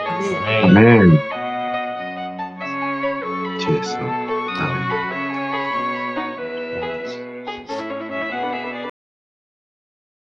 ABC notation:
X:1
M:6/8
L:1/16
Q:3/8=95
K:E
V:1 name="Violin"
a2 c'2 e'2 f'2 b2 c'2 | f6 z6 | e2 g2 b2 c'2 b2 a2 | f2 a2 c'2 d'2 c'2 b2 |
e2 g2 b2 c'2 b2 f2 | e6 z6 | [K:A] A2 c2 e2 f2 e2 d2 |]
V:2 name="Violin"
z4 c z4 z c z | z4 d z d2 f2 a2 | z4 c z4 z A z | z4 A z4 z A z |
z4 G z4 z D z | z4 G z4 z G z | [K:A] c e c e c e G B G B G B |]
V:3 name="Viola"
c6 c6 | d8- d z3 | c6 A6- | A6 F6 |
c12 | B8- B z3 | [K:A] C E C E C E B, D B, D B, D |]
V:4 name="Cello" clef=bass
A,,6 A,,6 | B,,6 F,,6 | C,6 F,,6 | B,,6 F,,6 |
C,6 B,,6 | E,,6 B,,6 | [K:A] A,,6 B,,6 |]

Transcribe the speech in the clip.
아멘. Amém. 아멘. 주에서 아멘. Oh,